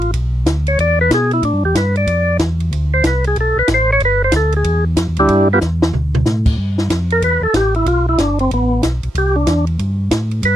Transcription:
Already playing: tonewheel organ A1 F4
0.02 ride
0.14 tonewheel organ B1, kick, ride
0.46 tonewheel organ D2, kick, snare, hi-hat pedal, ride
0.66 tonewheel organ C#5, ride
0.78 tonewheel organ E2 D5, kick, ride
1.01 tonewheel organ B4
1.11 tonewheel organ B2 G#4, kick, snare, hi-hat pedal, ride
1.31 tonewheel organ E4, ride
1.43 tonewheel organ A2 D4, kick, ride
1.54 tonewheel organ G2
1.64 tonewheel organ E2 G4
1.75 tonewheel organ G2 B4, kick, snare, hi-hat pedal, ride
1.96 tonewheel organ D5, ride
2.07 tonewheel organ F2, kick, ride
2.39 tonewheel organ E2, kick, snare, hi-hat pedal, ride
2.60 ride
2.71 tonewheel organ D2, kick, ride
2.94 tonewheel organ C5
3.04 tonewheel organ C2 B4, kick, snare, hi-hat pedal, ride
3.24 tonewheel organ G#4, ride
3.36 tonewheel organ B1, kick, ride
3.40 tonewheel organ A4
3.56 tonewheel organ B1 B4
3.68 tonewheel organ A1, kick, snare, hi-hat pedal, ride
3.74 tonewheel organ C5
3.93 tonewheel organ C#5
4.00 tonewheel organ G1, kick, ride
4.05 tonewheel organ B4
4.24 tonewheel organ C5
4.32 tonewheel organ D2, kick, snare, hi-hat pedal, ride
4.36 tonewheel organ A4
4.52 ride
4.57 tonewheel organ G#4
4.64 tonewheel organ E2, kick, ride
4.97 tonewheel organ F2, kick, snare, hi-hat pedal, ride
5.08 tonewheel organ E2
5.17 tonewheel organ D2 G3 D4 E4 G4, ride
5.29 tonewheel organ G2, kick, ride
5.53 tonewheel organ B3 F4 G4 B4
5.61 tonewheel organ E2, snare, hi-hat pedal
5.82 snare
5.93 tonewheel organ D2, floor tom
6.15 floor tom
6.26 tonewheel organ A2, snare, hi-hat pedal
6.46 kick, crash
6.58 tonewheel organ G2, kick
6.78 snare
6.90 tonewheel organ F2, kick, snare, hi-hat pedal, ride
7.10 tonewheel organ A#4, ride
7.21 tonewheel organ E2 B4, kick, ride
7.41 tonewheel organ E2 A4
7.54 tonewheel organ A1 G4, kick, snare, hi-hat pedal, ride
7.74 tonewheel organ E4, ride
7.86 tonewheel organ B1 F4, kick, ride
8.09 tonewheel organ E4
8.18 tonewheel organ G1 D4, kick, snare, hi-hat pedal, ride
8.39 tonewheel organ C4, ride
8.51 tonewheel organ A1 B3, kick, ride
8.82 tonewheel organ B1, kick, snare, hi-hat pedal, ride
9.03 tonewheel organ B1, ride
9.15 tonewheel organ C2 G4, kick, ride
9.36 tonewheel organ D4
9.47 tonewheel organ E2, kick, snare, hi-hat pedal, ride
9.67 ride
9.79 tonewheel organ G2, kick, ride
10.11 tonewheel organ A2, kick, snare, hi-hat pedal, ride
10.31 ride
10.43 tonewheel organ G2 B4, kick, ride

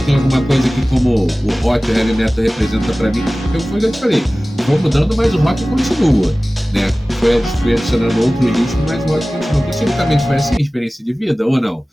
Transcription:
Already playing: upright bass A#1
0.00 clean electric guitar F3 G#3 A#3 C#4
0.17 tambourine
0.30 closed hi-hat
0.50 clean electric guitar F3 G#3 A#3 C#4, snare, tambourine
0.63 snare, closed hi-hat, tambourine
0.82 kick, tambourine
0.96 upright bass G#1, closed hi-hat
1.17 tambourine
1.29 closed hi-hat, tambourine
1.49 snare, tambourine
1.62 kick, closed hi-hat
1.83 snare, tambourine
1.95 snare, closed hi-hat, tambourine
2.13 tambourine
2.28 kick, closed hi-hat
2.47 snare, tambourine
2.60 upright bass A#1, clean electric guitar D#3 F#3 B3 C#4, kick, closed hi-hat, tambourine
2.80 snare, tambourine
2.93 closed hi-hat
3.14 clean electric guitar D#3 F#3 B3 C#4, tambourine
3.27 snare, closed hi-hat, tambourine
3.46 kick, tambourine
3.59 closed hi-hat
3.80 tambourine
3.93 closed hi-hat, tambourine
4.12 snare, tambourine
4.25 upright bass G#1, kick, closed hi-hat
4.44 tambourine
4.58 upright bass A#1, snare, closed hi-hat, tambourine
4.78 tambourine
4.91 upright bass A#1, closed hi-hat
5.11 closed hi-hat, tambourine
5.24 upright bass A#1, clean electric guitar D#3 F#3 B3 C#4, kick, closed hi-hat, tambourine
5.44 tambourine
5.57 closed hi-hat
5.77 clean electric guitar D#3 F#3 B3 C#4, snare, tambourine
5.91 snare, closed hi-hat, tambourine
6.10 kick, tambourine
6.23 upright bass G#1, closed hi-hat
6.43 tambourine
6.56 closed hi-hat, tambourine
6.76 snare, tambourine
6.89 kick, closed hi-hat
7.09 snare, tambourine
7.22 upright bass F1, snare, closed hi-hat, tambourine
7.43 clean electric guitar D#3 F#3 B3 F#4, tambourine
7.54 upright bass G#1, clean electric guitar D#3 F#3 B3 C#4, kick, closed hi-hat
7.76 snare, tambourine
7.87 upright bass A#1, clean electric guitar F3 G#3 A#3 C#4, string section A#3 G#4 C#5, kick, closed hi-hat, tambourine
8.09 snare, tambourine
8.21 closed hi-hat
8.41 clean electric guitar F3 G#3 A#3 C#4, tambourine
8.54 snare, closed hi-hat, tambourine
8.74 kick, tambourine
8.87 flute C#5, closed hi-hat
9.08 tambourine
9.21 flute D#5, closed hi-hat, tambourine
9.41 snare, tambourine
9.53 upright bass G#1, kick, closed hi-hat
9.73 tambourine
9.86 upright bass B1, flute F5, snare, closed hi-hat, tambourine
10.07 tambourine
10.19 upright bass A#1, closed hi-hat
10.38 closed hi-hat, tambourine
10.52 upright bass A#1, clean electric guitar F3 G#3 A#3 C#4, flute F5, kick, closed hi-hat, tambourine

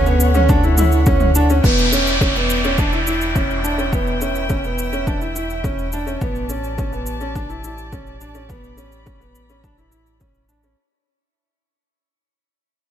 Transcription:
Already playing: analog synth bass D2, string quartet D3 C#5 F#5, cello C#4
0.06 upright piano B3, shaker
0.20 shaker
0.34 upright piano C#4, mid tom, shaker
0.49 upright piano D4, kick, shaker
0.64 upright piano E4, shaker
0.77 upright piano E4, mid tom, shaker
0.92 shaker
1.06 upright piano C#4, kick, shaker
1.20 mid tom, shaker
1.35 upright piano D4, shaker
1.50 upright piano C#4, shaker
1.64 analog synth bass E1, upright piano B3, string quartet E4 D5 G5, kick, downlifter, shaker
1.78 shaker
1.92 upright piano C#4, shaker
2.07 shaker
2.21 upright piano C#4, kick, shaker
2.36 upright piano B3, shaker
2.50 shaker
2.64 upright piano C#4, shaker
2.78 upright piano D4, kick, shaker
2.93 upright piano E4, shaker
3.07 upright piano E4, shaker
3.21 shaker
3.35 upright piano C#4, kick, shaker
3.51 shaker
3.64 upright piano D4, shaker
3.78 upright piano C#4, shaker
3.92 upright piano B3, string quartet E5, kick, shaker
4.07 shaker
4.21 upright piano C#4, shaker
4.35 shaker
4.49 upright piano C#4, kick, shaker
4.64 upright piano B3, shaker
4.78 shaker
4.93 upright piano C#4, shaker
5.07 upright piano D4, kick, shaker
5.21 upright piano E4, shaker
5.36 upright piano E4, shaker
5.50 shaker
5.64 upright piano C#4, kick, shaker
5.79 shaker
5.92 upright piano D4, shaker
6.07 upright piano C#4, shaker
6.21 analog synth bass A1, upright piano B3, string quartet G4 D5 A5, kick, shaker
6.36 shaker
6.49 upright piano C#4, shaker
6.64 shaker
6.78 upright piano C#4, kick, shaker
6.92 upright piano B3, shaker
7.06 shaker
7.21 upright piano C#4, shaker
7.36 upright piano D4, kick, shaker
7.50 upright piano E4, shaker
7.64 upright piano E4, shaker
7.78 shaker
7.93 upright piano C#4, kick, shaker
8.07 shaker
8.21 upright piano D4, shaker
8.35 upright piano C#4, shaker
8.49 upright piano B3, string quartet B5, kick, shaker
8.64 shaker
8.77 upright piano C#4, shaker
8.92 shaker
9.06 upright piano C#4, kick, shaker
9.20 upright piano B3, shaker
9.35 shaker
9.49 upright piano C#4, shaker
9.64 upright piano D4, kick, shaker
9.78 upright piano E4, shaker
9.91 upright piano E4, shaker
10.06 shaker
10.20 upright piano C#4, kick, shaker
10.35 shaker
10.49 upright piano D4, shaker
10.63 upright piano C#4, shaker

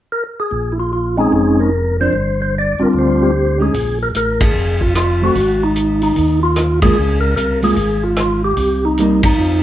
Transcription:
0.12 tonewheel organ A#4
0.40 tonewheel organ G#4
0.51 tonewheel organ A#1
0.72 tonewheel organ E4
0.80 tonewheel organ F4
0.93 tonewheel organ F4
1.17 tonewheel organ G#3 C4 C#4 D#4 G#4
1.32 tonewheel organ F1 G#4
1.60 tonewheel organ A#4
2.00 hollow-body jazz guitar F3 C4 D4, tonewheel organ C5
2.13 tonewheel organ G1
2.42 tonewheel organ C5
2.58 tonewheel organ D5
2.79 tonewheel organ G1 G3 C4 D4 F4
2.83 tonewheel organ A#4
2.93 tonewheel organ D2
2.98 tonewheel organ C5
3.23 tonewheel organ G4
3.59 hollow-body jazz guitar G#3 C#4 D#4, tonewheel organ G#4
3.74 tonewheel organ A#1, kick, open hi-hat
4.03 tonewheel organ A#4
4.15 tonewheel organ A1 A#4, closed hi-hat
4.41 tonewheel organ G#4, kick, ride
4.54 tonewheel organ F1
4.81 tonewheel organ F4, kick
4.95 tonewheel organ F4, cross-stick, closed hi-hat
5.22 hollow-body jazz guitar F#3 A3 C4, tonewheel organ F#4
5.35 tonewheel organ G#1, kick, open hi-hat
5.63 tonewheel organ D#4
5.76 closed hi-hat
6.02 tonewheel organ D#4, open hi-hat
6.16 tonewheel organ D#2, kick, open hi-hat
6.43 tonewheel organ F4
6.56 cross-stick, closed hi-hat
6.82 hollow-body jazz guitar G#3 A#3 F4, tonewheel organ G#4, kick, ride
6.98 tonewheel organ C#2
7.21 tonewheel organ A#4
7.36 tonewheel organ C2 A#4, closed hi-hat
7.62 hollow-body jazz guitar G#3 A#3 F4, tonewheel organ G#4, open hi-hat
7.76 tonewheel organ G#1, kick, open hi-hat
8.04 tonewheel organ F4
8.16 tonewheel organ F4, cross-stick, closed hi-hat
8.44 tonewheel organ G4
8.57 tonewheel organ C2, kick, open hi-hat
8.85 tonewheel organ D#4
8.98 hollow-body jazz guitar G3 A#3 D#4, closed hi-hat
9.23 tonewheel organ D#4, kick, ride
9.38 tonewheel organ F2

